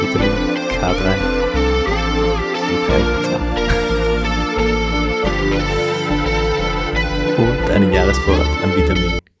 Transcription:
0.00 0.17 D3 medium
0.00 0.18 G3 medium
0.00 0.18 C4 medium
0.00 2.85 C4 medium
0.00 0.20 E4 medium
0.00 0.22 A4 medium
0.00 0.17 G5 medium
0.00 0.17 B5 medium
0.00 5.21 D6 medium
0.17 0.46 F1 loud
0.17 0.70 F3 medium
0.17 0.71 C4 medium
0.17 0.71 D4 medium
0.17 0.68 A4 medium
0.17 5.21 F5 medium
0.17 5.20 A5 medium
0.23 0.52 B4 medium
0.56 0.89 C5 medium
0.69 0.83 F1 loud
0.69 1.20 D4 soft
0.69 1.19 A4 soft
0.74 1.19 C4 soft
0.86 1.13 E1 medium
0.86 1.57 B4 medium
1.19 1.47 F1 medium
1.19 1.86 F3 medium
1.19 1.87 C4 medium
1.19 1.89 D4 medium
1.23 1.90 A4 medium
1.54 1.81 C2 medium
1.54 1.86 A4 medium
1.86 2.41 A1 medium
1.86 2.19 F3 medium
1.86 2.20 C4 medium
1.86 2.22 D4 medium
1.86 2.39 A4 medium
1.90 2.23 A4 medium
2.20 2.89 F3 medium
2.20 2.89 C4 medium
2.20 2.90 D4 medium
2.24 2.91 A4 medium
2.39 2.54 G4 medium
2.55 2.90 A4 medium
2.88 3.15 A#1 loud
2.88 3.41 A#2 medium
2.88 3.41 D3 medium
2.88 3.42 F3 medium
2.88 5.22 A#3 medium
2.88 3.41 A#3 medium
2.88 3.39 D4 medium
2.88 3.24 A#4 medium
3.24 3.33 C5 medium
3.41 3.53 A#1 loud
3.41 3.87 F3 soft
3.41 3.89 A#3 soft
3.41 3.90 D4 soft
3.56 3.83 F1 loud
3.56 4.24 A#4 medium
3.88 4.44 A1 medium
3.88 4.55 F3 medium
3.88 4.56 A#3 medium
3.88 4.58 D4 medium
4.24 4.58 A4 medium
4.55 5.11 A1 medium
4.55 4.88 F3 medium
4.55 4.90 A#3 medium
4.55 4.91 D4 medium
4.55 5.25 A4 medium
4.55 4.92 A4 medium
4.90 5.24 F3 medium
4.90 5.25 A#3 medium
4.90 5.24 D4 medium
4.94 5.25 A4 medium
5.23 5.78 G1 loud
5.23 6.10 G2 medium
5.23 8.30 D3 medium
5.23 6.13 F3 medium
5.23 6.11 B3 medium
5.23 6.10 D4 medium
5.23 5.53 G4 medium
5.23 8.24 A4 medium
5.23 6.09 A4 medium
5.23 8.24 F5 medium
5.23 8.24 G5 medium
5.23 8.25 B5 medium
5.51 5.58 B4 medium
5.59 6.25 A4 medium
6.09 6.22 G1 loud
6.09 6.58 B3 soft
6.09 6.59 D4 soft
6.09 6.58 A4 soft
6.13 6.57 F3 soft
6.25 6.52 A1 loud
6.25 6.89 A4 medium
6.58 6.86 F1 medium
6.58 7.24 F3 medium
6.58 7.25 B3 medium
6.58 7.27 D4 medium
6.62 7.28 A4 medium
6.93 7.08 A1 medium
6.93 7.91 B4 medium
7.11 7.23 G1 medium
7.25 7.57 F3 medium
7.25 7.59 B3 medium
7.25 7.60 D4 medium
7.29 7.61 A4 medium
7.44 7.57 G1 medium
7.59 7.75 A1 loud
7.59 8.25 F3 medium
7.59 8.27 B3 medium
7.59 8.28 D4 medium
7.59 8.29 A4 medium
7.93 8.20 C2 loud
7.93 8.29 G4 medium
8.26 8.54 D2 loud
8.26 8.57 F3 medium
8.26 8.59 C4 medium
8.26 8.60 D4 medium
8.26 8.91 A4 medium
8.26 8.62 A4 medium
8.59 9.19 F3 medium
8.59 9.19 C4 medium
8.59 9.19 D4 medium
8.63 9.19 A4 medium
8.79 8.91 D2 loud
8.94 9.19 A1 medium
8.94 9.19 A4 medium

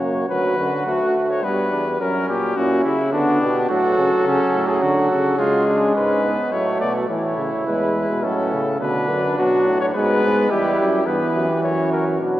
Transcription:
0.00 0.28 F#2 medium
0.00 0.28 A#3 medium
0.00 0.27 F#4 medium
0.00 0.28 C#5 medium
0.28 0.56 D2 medium
0.28 0.59 F#3 medium
0.28 1.39 F#4 medium
0.28 0.83 B4 medium
0.57 0.71 F#2 medium
0.57 0.86 D3 medium
0.86 0.99 D2 medium
0.86 1.44 A3 medium
0.86 1.17 F#4 medium
1.15 1.45 D2 medium
1.29 1.45 C#5 medium
1.43 1.71 G2 medium
1.43 2.00 G3 medium
1.43 1.71 B3 medium
1.43 2.00 B4 medium
1.72 2.00 E2 medium
1.72 1.84 D4 medium
2.00 2.28 F#2 medium
2.00 2.56 F#3 medium
2.00 2.55 C#4 medium
2.00 2.28 A#4 medium
2.28 2.56 A#2 medium
2.28 2.58 G4 medium
2.56 2.84 A#2 medium
2.56 3.12 C#4 medium
2.56 3.14 E4 medium
2.56 2.84 F#4 medium
2.84 3.15 C#3 medium
2.84 3.12 E4 medium
3.12 3.41 D3 medium
3.12 3.68 B3 medium
3.12 3.68 D4 medium
3.12 3.40 F#4 medium
3.41 3.69 B2 medium
3.41 3.69 G4 medium
3.69 3.97 A2 medium
3.69 5.35 F#3 medium
3.69 4.24 F#4 loud
3.69 4.80 A4 medium
3.98 4.10 C#3 medium
4.26 4.38 C#3 medium
4.26 4.69 C#4 medium
4.54 4.81 A2 medium
4.68 4.84 G#4 medium
4.82 5.09 D3 medium
4.82 5.09 F#4 medium
4.82 5.38 F#4 medium
5.10 5.37 C#3 medium
5.10 5.40 A4 medium
5.38 5.94 C#3 medium
5.38 6.35 G#3 medium
5.38 5.66 F4 loud
5.38 5.95 G#4 medium
5.67 5.97 D4 medium
5.95 6.23 G#2 medium
5.95 6.23 C#4 medium
5.95 6.54 B4 medium
6.23 6.37 G#2 medium
6.23 6.52 B3 medium
6.52 6.80 A2 medium
6.52 7.08 F#3 medium
6.52 7.08 A3 medium
6.52 6.80 C#5 medium
6.80 7.09 B2 medium
6.80 6.93 D5 medium
7.09 7.62 A2 medium
7.09 7.36 E3 medium
7.09 8.20 E4 medium
7.09 7.62 C#5 medium
7.38 7.51 C#3 medium
7.66 8.08 E2 medium
7.66 8.25 G#3 medium
7.66 8.25 B4 medium
8.09 8.24 B2 medium
8.23 8.80 A2 medium
8.23 8.54 F#3 medium
8.23 8.64 C#4 medium
8.23 8.80 A4 medium
8.53 8.80 C#3 medium
8.80 9.11 B2 medium
8.80 9.37 D3 medium
8.80 9.92 D4 medium
8.80 9.37 B4 medium
9.09 9.37 F#2 medium
9.37 9.67 B2 medium
9.37 9.93 F#3 medium
9.37 9.79 F#4 medium
9.66 9.94 A2 medium
9.80 9.86 C#5 medium
9.94 10.22 G#2 medium
9.94 10.50 G#3 medium
9.94 10.51 B3 medium
9.94 10.52 B4 medium
10.23 10.50 G#2 medium
10.50 10.78 E2 medium
10.50 11.05 G3 medium
10.50 11.06 E4 medium
10.50 11.08 G4 medium
10.79 11.06 F#2 medium
11.06 11.19 G2 medium
11.06 12.18 E3 medium
11.06 11.48 B3 medium
11.06 11.62 B4 medium
11.35 11.48 F#2 medium
11.48 11.64 G4 medium
11.63 12.23 F#2 medium
11.63 12.20 F#4 medium
11.63 11.91 C#5 medium
11.92 12.05 A#4 medium
12.20 12.40 B2 medium
12.20 12.40 F#3 medium
12.20 12.40 D4 medium
12.20 12.40 B4 medium

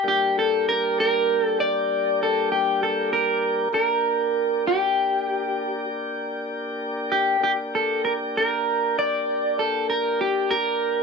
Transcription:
0.04 3.69 G3 medium
0.04 3.69 A#3 medium
0.04 3.69 D4 medium
0.04 3.69 G4 medium
0.08 0.38 G4 medium
0.39 0.68 A4 medium
0.69 0.99 A#4 medium
1.00 1.44 A#4 medium
1.44 1.60 A4 medium
1.60 2.22 D5 medium
2.23 2.51 A4 medium
2.52 2.82 G4 medium
2.83 3.12 A4 medium
3.13 3.73 A#4 medium
3.73 7.37 A#3 medium
3.73 7.37 D4 medium
3.73 7.37 G4 medium
3.73 4.67 A#4 medium
4.67 5.85 G4 medium
7.12 7.42 G4 medium
7.40 11.02 A#3 medium
7.40 11.02 D4 medium
7.40 11.02 G4 medium
7.40 7.51 G4 medium
7.75 8.04 A4 medium
8.05 8.13 A#4 medium
8.37 8.98 A#4 medium
8.99 9.59 D5 medium
9.59 9.89 A4 medium
9.90 10.19 A#4 medium
10.21 10.50 G4 medium
10.51 11.02 A#4 medium

